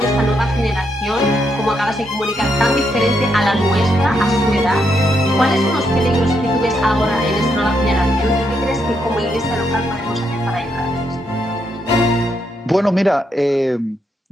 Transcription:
0.01 0.51 C2 medium
0.01 0.51 C3 medium
0.01 0.29 G#3 medium
0.01 0.29 F#4 medium
0.01 0.29 G#4 medium
0.01 0.29 D#5 medium
0.01 2.03 G#5 loud
1.18 1.69 C#2 loud
1.18 1.69 C#3 medium
1.18 1.47 G#3 medium
1.18 1.47 F4 medium
1.18 1.47 G#4 medium
1.18 1.46 C#5 medium
2.07 2.22 C6 loud
2.24 2.38 D#6 loud
2.37 2.91 C#2 medium
2.37 2.91 C#3 loud
2.37 2.46 A#3 medium
2.37 2.92 F4 medium
2.37 2.91 G#4 medium
2.37 3.50 C#5 loud
2.37 2.94 F6 loud
2.65 3.51 G#3 medium
2.94 3.52 G#1 loud
2.94 3.52 G#2 medium
2.94 3.51 F4 medium
2.94 3.51 B4 medium
2.94 3.38 C#6 loud
3.41 3.54 B5 loud
3.53 4.10 F#1 medium
3.53 4.10 F#2 loud
3.53 4.69 A#3 loud
3.53 4.10 F#4 loud
3.53 5.28 A#4 loud
3.53 4.10 C#5 medium
3.53 3.83 A#5 loud
3.84 3.98 C6 loud
3.99 4.04 G#5 loud
4.10 4.69 C#2 medium
4.10 4.69 C#2 loud
4.10 4.68 F#4 medium
4.10 4.69 F#5 medium
4.10 4.55 A#5 loud
4.57 4.63 C#6 loud
4.68 5.26 G1 loud
4.68 5.27 G2 loud
4.68 5.83 C4 loud
4.68 4.78 G4 loud
4.68 5.28 E5 medium
4.72 5.28 E6 loud
4.97 5.05 C5 medium
5.27 5.84 G2 medium
5.27 5.85 G3 loud
5.27 5.86 G4 medium
5.27 5.85 A#4 medium
5.27 5.86 E5 medium
5.27 5.87 C6 loud
5.84 6.43 F1 loud
5.84 6.43 F2 loud
5.84 7.00 C4 medium
5.84 6.43 A4 medium
5.84 6.42 F5 medium
5.84 6.00 A5 loud
6.01 6.06 C6 loud
6.13 6.19 A#5 loud
6.30 6.35 F#5 loud
6.44 7.02 C2 loud
6.44 7.02 C2 medium
6.44 7.02 A4 medium
6.44 7.02 C5 medium
6.44 6.52 F5 medium
6.44 7.01 A5 loud
6.73 6.81 D#5 medium
7.02 7.61 D#2 loud
7.02 7.62 D#2 loud
7.02 7.32 D#4 medium
7.02 8.20 F4 medium
7.02 7.61 C5 loud
7.02 7.61 D#5 medium
7.02 7.61 C6 loud
7.32 8.21 C4 medium
7.61 8.19 C2 medium
7.61 8.20 C2 loud
7.61 7.91 C5 medium
7.61 8.79 F5 medium
7.61 8.20 A5 loud
7.91 8.21 A4 medium
8.20 8.79 C#2 medium
8.20 8.79 C#2 loud
8.20 8.80 C#4 medium
8.20 8.79 F4 medium
8.20 8.81 A#4 medium
8.20 8.51 F5 loud
8.51 9.10 A#5 loud
8.80 9.41 D#2 medium
8.80 9.41 A#3 medium
8.80 9.40 D#4 medium
8.80 9.41 C5 medium
8.80 9.99 F5 medium
9.11 9.17 G#5 loud
9.28 9.42 C6 loud
9.41 10.02 F1 medium
9.41 10.03 F2 medium
9.41 10.01 C#4 medium
9.41 10.01 A#4 medium
9.41 9.72 A#5 loud
9.73 10.03 G#5 loud
10.01 10.62 A#1 medium
10.01 10.62 A#2 medium
10.01 10.62 C#4 medium
10.01 10.61 F4 medium
10.01 10.61 F5 medium
10.01 10.33 A#5 medium
10.33 10.63 G#5 loud
10.62 11.23 F1 medium
10.62 11.23 F2 medium
10.62 11.23 F4 medium
10.62 11.24 A4 medium
10.62 11.24 F5 medium
10.62 10.93 A5 loud
10.95 11.03 F5 medium
11.24 11.87 A1 medium
11.24 11.87 A2 medium
11.24 11.67 C4 medium
11.24 11.67 F4 medium
11.24 11.67 A4 medium
11.24 11.67 F5 medium
11.24 11.87 A5 medium
11.87 12.23 A#1 loud
11.87 12.23 A#2 loud
11.87 12.23 C#4 medium
11.87 12.23 F4 medium
11.87 12.24 F4 medium
11.87 12.24 F5 loud
11.87 12.23 A#5 loud

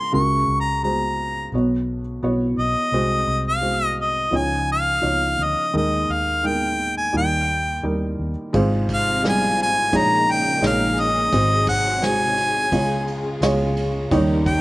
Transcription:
0.00 0.13 C#2 soft
0.00 0.12 C#3 soft
0.00 0.12 G#3 medium
0.00 0.15 F4 medium
0.00 0.13 A#4 medium
0.00 0.15 C#5 medium
0.00 0.14 C6 medium
0.12 1.49 C#2 soft
0.12 0.45 C#2 medium
0.12 1.49 C#3 soft
0.12 0.60 G#3 medium
0.12 0.61 F#4 medium
0.12 0.61 A#4 medium
0.12 0.57 C#6 medium
0.48 1.49 C#2 medium
0.60 0.82 A#5 medium
0.83 1.31 G#3 medium
0.83 1.31 F#4 soft
0.83 1.32 C5 medium
0.83 1.50 A#5 medium
1.52 2.19 B1 medium
1.52 2.90 B1 soft
1.52 2.90 B2 soft
1.52 2.01 B3 soft
1.52 2.02 F#4 medium
1.52 2.02 C#5 medium
2.23 2.55 B1 medium
2.23 2.71 B3 medium
2.23 2.71 F#4 medium
2.23 2.71 C#5 medium
2.57 2.74 B1 medium
2.57 3.42 D#5 medium
2.92 3.24 C2 medium
2.92 4.30 C2 soft
2.92 4.29 C3 soft
2.92 3.41 G#3 medium
2.92 3.41 F#4 medium
2.92 3.41 C5 medium
3.27 4.29 C2 medium
3.48 3.96 F5 medium
3.61 4.10 G#3 soft
3.61 4.11 F#4 soft
3.61 4.11 C5 medium
4.01 4.38 D#5 medium
4.31 4.98 C#2 medium
4.31 5.69 C#2 soft
4.31 5.69 C#3 soft
4.31 4.80 F3 medium
4.31 4.80 D#4 soft
4.31 4.81 C#5 medium
4.37 4.70 G#5 medium
4.72 5.45 F5 medium
5.02 5.35 C#2 medium
5.02 5.50 F3 medium
5.02 5.50 D#4 medium
5.02 5.51 C#5 medium
5.38 5.54 D2 medium
5.43 5.76 D#5 medium
5.74 7.09 D#2 soft
5.74 6.05 D#2 medium
5.74 7.09 D#3 medium
5.74 6.21 G#3 medium
5.74 6.21 D#4 medium
5.74 6.21 A#4 medium
5.74 6.14 D#5 medium
6.09 7.09 D#2 medium
6.09 6.48 F5 medium
6.43 6.91 G#3 soft
6.43 6.91 D#4 soft
6.43 6.92 A#4 medium
6.43 6.97 G5 medium
6.98 7.13 G#5 medium
7.13 7.79 D#2 medium
7.13 8.49 D#2 soft
7.13 8.49 D#3 soft
7.13 7.60 G3 medium
7.13 7.61 D#4 soft
7.13 7.61 A#4 medium
7.17 7.81 G5 medium
7.83 8.15 D#2 medium
7.83 8.31 G3 medium
7.83 8.31 D#4 medium
7.83 8.31 A#4 medium
8.19 8.34 D#2 medium
8.53 9.93 G#1 medium
8.53 9.89 G#1 medium
8.53 9.89 G#2 medium
8.53 9.92 C3 medium
8.53 9.92 F3 medium
8.53 9.00 G#3 medium
8.53 12.68 D#4 medium
8.53 9.01 F4 medium
8.53 9.92 F4 medium
8.53 9.01 C5 medium
8.53 kick medium
8.53 ride medium
8.89 kick medium
8.89 ride medium
8.93 9.23 F5 medium
9.22 9.71 G3 medium
9.22 9.70 G#3 medium
9.22 9.70 F4 medium
9.22 snare medium
9.22 ride medium
9.29 9.58 G#5 medium
9.58 ride medium
9.63 9.98 G#5 medium
9.92 11.28 A#1 medium
9.92 10.58 A#1 medium
9.92 11.28 A#2 medium
9.92 11.30 C#3 medium
9.92 10.40 G#3 medium
9.92 11.30 A#3 medium
9.92 10.40 D#4 medium
9.92 14.07 G#4 medium
9.92 10.40 C#5 medium
9.92 kick medium
9.92 ride medium
9.96 10.33 A#5 loud
10.28 10.64 G5 medium
10.28 ride soft
10.61 11.28 A#1 medium
10.61 11.09 G#3 medium
10.61 11.10 D#4 medium
10.61 11.10 C#5 medium
10.61 snare medium
10.61 ride medium
10.66 11.01 F5 medium
10.97 11.68 D#5 medium
10.97 ride medium
11.32 12.72 G#1 medium
11.32 12.68 G#1 medium
11.32 12.68 G#2 medium
11.32 12.70 C3 medium
11.32 12.70 F#3 medium
11.32 11.80 G#3 medium
11.32 11.80 F#4 medium
11.32 11.80 C5 medium
11.32 kick medium
11.32 ride medium
11.67 12.06 F#5 medium
11.67 kick medium
11.67 ride medium
12.02 12.49 G#3 medium
12.02 12.49 F#4 medium
12.02 12.50 C5 medium
12.02 13.07 G#5 medium
12.02 snare medium
12.02 ride medium
12.37 ride soft
12.72 13.37 C#2 loud
12.72 14.07 C#2 medium
12.72 14.07 C#3 medium
12.72 14.60 C#3 medium
12.72 13.19 G#3 medium
12.72 14.10 G#3 medium
12.72 13.19 F4 medium
12.72 14.10 F4 medium
12.72 13.20 C#5 medium
12.72 kick medium
12.72 ride medium
13.08 ride soft
13.41 14.06 C#2 medium
13.41 13.89 G#3 medium
13.41 13.89 F4 medium
13.41 13.89 C#5 loud
13.41 snare medium
13.41 ride medium
13.77 ride medium
14.11 14.60 D#2 medium
14.11 14.60 D#3 medium
14.11 14.58 G3 medium
14.11 14.60 G3 medium
14.11 14.60 D#4 medium
14.11 14.59 D#4 medium
14.11 14.60 A#4 medium
14.11 14.59 C#5 medium
14.11 kick medium
14.11 ride medium
14.46 14.60 G5 medium
14.46 kick medium
14.46 ride medium

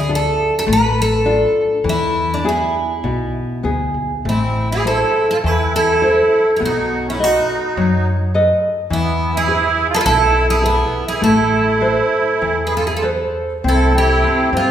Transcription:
0.00 0.27 D2 medium
0.00 0.10 G#4 medium
0.09 0.55 D4 soft
0.09 0.56 F4 soft
0.09 0.56 A4 medium
0.15 0.53 A4 medium
0.59 0.64 A4 medium
0.66 1.44 A1 medium
0.66 1.24 A3 medium
0.73 0.99 B4 loud
1.02 1.89 A4 loud
1.25 1.73 D4 medium
1.25 1.73 F4 soft
1.25 1.73 A4 medium
1.84 2.62 E2 medium
1.84 2.42 E3 medium
1.89 2.33 E4 medium
2.34 2.47 D4 medium
2.44 2.92 B3 soft
2.44 2.92 E4 soft
2.44 2.92 G#4 medium
2.49 3.32 E4 medium
3.04 3.43 B1 medium
3.04 3.62 B2 soft
3.63 3.92 D2 medium
3.63 4.12 B3 soft
3.63 4.13 E4 soft
3.63 4.13 G#4 soft
3.94 4.22 B1 medium
4.25 5.03 A1 medium
4.25 4.84 A3 soft
4.25 4.68 C4 medium
4.25 4.69 E4 medium
4.72 4.85 E4 medium
4.72 4.87 G#4 medium
4.85 5.32 E4 soft
4.85 5.28 E4 medium
4.85 5.33 A4 soft
4.85 5.30 A4 medium
4.85 5.33 C5 soft
5.31 5.38 F4 medium
5.31 5.36 A4 medium
5.44 6.20 E2 medium
5.44 6.01 E3 medium
5.44 5.75 E4 medium
5.44 5.75 B4 medium
5.76 6.52 E4 medium
5.76 6.56 A4 medium
6.02 6.49 E4 soft
6.02 6.49 A4 soft
6.02 6.49 C5 soft
6.54 6.60 E4 soft
6.54 6.62 G#4 medium
6.60 7.37 B1 medium
6.60 7.17 B3 medium
6.60 7.03 D#4 medium
6.66 7.08 F#4 medium
7.06 7.19 C#4 medium
7.06 7.24 E4 medium
7.19 8.07 D#4 medium
7.19 7.66 A4 soft
7.19 7.66 B4 soft
7.19 7.66 D#5 soft
7.24 8.08 F#4 medium
7.77 8.51 F#2 medium
7.77 8.33 F#3 medium
8.34 8.80 A4 soft
8.34 8.80 B4 soft
8.34 8.80 D#5 medium
8.90 9.66 E2 medium
8.90 9.46 E3 medium
8.90 9.31 B3 medium
8.90 9.37 E4 medium
9.34 9.87 E4 medium
9.34 9.95 G#4 medium
9.47 9.94 E4 soft
9.47 9.94 G#4 soft
9.47 9.94 B4 medium
9.90 9.94 F4 medium
9.90 9.97 G#4 medium
9.94 10.05 F4 medium
9.94 9.97 A4 medium
9.94 9.99 B4 medium
10.01 10.05 A4 medium
10.05 10.82 B1 loud
10.05 10.62 B2 medium
10.05 10.47 E4 medium
10.05 10.46 A4 loud
10.48 10.62 E4 medium
10.48 10.65 G#4 medium
10.62 11.04 B3 medium
10.62 11.10 E4 soft
10.62 11.06 E4 medium
10.62 11.10 G#4 soft
10.62 11.10 B4 medium
11.07 11.21 E4 medium
11.07 11.23 G#4 medium
11.21 12.00 A1 medium
11.21 11.80 A3 medium
11.21 12.62 E4 medium
11.21 12.63 A4 medium
11.81 12.30 A4 soft
11.81 12.30 B4 soft
11.81 12.30 C5 soft
12.42 13.22 E2 medium
12.42 13.02 E3 soft
12.65 12.74 G#4 soft
12.65 12.76 B4 medium
12.76 12.84 F4 medium
12.76 12.86 A4 medium
12.85 12.94 E4 medium
12.85 12.95 G#4 medium
12.96 13.04 F4 medium
12.96 13.05 A4 medium
13.02 13.52 A4 soft
13.02 13.52 B4 soft
13.02 13.52 C5 soft
13.64 14.22 C2 medium
13.64 13.94 C4 medium
13.64 13.93 E4 medium
13.68 13.97 A4 medium
13.95 14.23 C4 medium
13.95 14.50 E4 medium
13.95 14.57 G4 medium
14.24 14.52 C4 soft
14.53 14.71 G2 medium
14.53 14.71 C4 soft
14.53 14.71 C4 medium
14.57 14.71 F4 medium

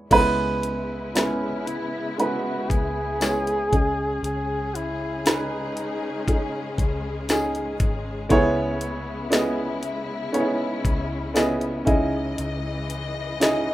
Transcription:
0.00 0.12 E2 medium
0.00 0.12 E3 medium
0.00 0.11 G#3 medium
0.00 0.11 B3 medium
0.00 0.12 E4 medium
0.00 0.12 B4 medium
0.00 0.12 C#5 medium
0.10 2.65 C#2 medium
0.10 3.68 C#3 medium
0.10 1.63 C#3 medium
0.10 1.09 G#3 loud
0.10 3.69 G#3 medium
0.10 3.69 B3 medium
0.10 1.10 B3 loud
0.10 1.10 C#4 loud
0.10 3.69 E4 medium
0.10 1.10 E4 medium
0.10 1.10 B4 loud
0.10 kick loud
0.10 closed hi-hat medium
0.10 crash medium
0.63 closed hi-hat medium
1.14 2.13 G#3 medium
1.14 2.13 B3 medium
1.14 1.68 C#4 medium
1.14 2.13 C#4 medium
1.14 2.13 E4 medium
1.14 2.14 B4 medium
1.14 snare loud
1.14 closed hi-hat medium
1.14 tambourine medium
1.67 2.21 E4 medium
1.67 closed hi-hat medium
2.18 3.15 G#3 medium
2.18 3.16 B3 medium
2.18 3.16 C#4 medium
2.18 3.16 E4 medium
2.18 2.72 F#4 medium
2.18 3.17 B4 medium
2.18 closed hi-hat medium
2.70 3.68 C#2 medium
2.70 4.23 G#4 loud
2.70 kick medium
2.70 closed hi-hat medium
3.20 3.72 G#3 medium
3.20 3.72 B3 medium
3.20 3.70 C#4 medium
3.20 3.72 E4 medium
3.20 3.73 C#5 medium
3.20 snare loud
3.20 closed hi-hat medium
3.20 tambourine medium
3.47 closed hi-hat soft
3.71 4.20 C#2 medium
3.71 8.26 C#3 medium
3.71 5.21 C#3 medium
3.71 13.73 G#3 medium
3.71 8.26 C#4 medium
3.71 5.17 C#4 medium
3.71 8.26 G#4 medium
3.71 5.18 G#4 medium
3.71 5.18 D#5 medium
3.71 kick loud
3.71 closed hi-hat medium
4.23 6.48 C#2 loud
4.23 4.78 G#4 loud
4.23 closed hi-hat medium
4.75 5.30 E4 medium
4.75 closed hi-hat medium
5.25 6.22 C#4 medium
5.25 6.23 D#4 medium
5.25 6.80 D#4 medium
5.25 6.23 B4 medium
5.25 snare loud
5.25 closed hi-hat medium
5.25 tambourine medium
5.77 closed hi-hat medium
6.26 7.24 C#4 medium
6.26 7.24 D#4 medium
6.26 7.25 G#4 medium
6.26 kick medium
6.26 closed hi-hat medium
6.78 7.76 C#2 medium
6.78 kick medium
6.78 closed hi-hat medium
7.29 8.25 C#4 medium
7.29 8.26 D#4 medium
7.29 8.26 G#4 loud
7.29 snare loud
7.29 closed hi-hat loud
7.29 tambourine medium
7.55 closed hi-hat soft
7.80 8.27 G#1 medium
7.80 kick loud
7.80 closed hi-hat medium
8.29 10.81 C#2 loud
8.29 9.79 C#3 medium
8.29 13.73 C#3 medium
8.29 9.26 B3 loud
8.29 10.33 B3 medium
8.29 9.27 C#4 loud
8.29 9.27 E4 loud
8.29 11.84 E4 medium
8.29 9.27 G#4 loud
8.29 9.27 C#5 loud
8.29 kick loud
8.29 closed hi-hat medium
8.81 closed hi-hat medium
9.30 10.28 B3 medium
9.30 10.28 C#4 medium
9.30 10.29 E4 medium
9.30 10.29 G#4 medium
9.30 10.29 D#5 loud
9.30 snare loud
9.30 closed hi-hat medium
9.30 tambourine medium
9.83 closed hi-hat medium
10.33 11.30 B3 medium
10.33 11.30 C#4 medium
10.33 11.86 C#4 medium
10.33 10.40 D#4 medium
10.33 11.31 G#4 medium
10.33 11.31 C#5 loud
10.33 closed hi-hat medium
10.40 11.34 E4 medium
10.85 11.83 C#2 loud
10.85 kick medium
10.85 closed hi-hat medium
11.34 11.86 B3 medium
11.34 11.83 C#4 medium
11.34 11.85 E4 medium
11.34 11.85 G#4 medium
11.34 11.85 D#5 loud
11.34 snare loud
11.34 closed hi-hat loud
11.34 tambourine medium
11.61 closed hi-hat soft
11.85 12.35 C#2 medium
11.85 13.37 C#3 medium
11.85 13.73 E3 medium
11.85 13.33 C#4 loud
11.85 13.33 D#4 medium
11.85 13.33 E4 medium
11.85 13.33 G#4 medium
11.85 13.34 D#5 loud
11.85 13.73 D#5 medium
11.85 kick loud
11.85 closed hi-hat medium
12.38 13.73 C#2 loud
12.38 closed hi-hat medium
12.90 closed hi-hat medium
13.40 13.73 C#4 medium
13.40 13.73 D#4 medium
13.40 13.73 E4 medium
13.40 13.73 G#4 medium
13.40 13.73 D#5 loud
13.40 snare loud
13.40 closed hi-hat loud
13.40 tambourine medium

